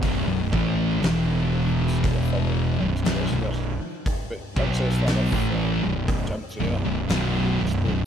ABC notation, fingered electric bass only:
X:1
M:4/4
L:1/16
Q:1/4=59
K:Em
V:1 name="Fingered electric bass" clef=bass
B,,,, B,,,, A,,,2 E,,,6- E,,, B,,,, B,,,, B,,,,2 z | z2 B,,,3 A,,,2 B,,,,2 z B,,,, B,,,, B,,,,2 B,,,, B,,,, |]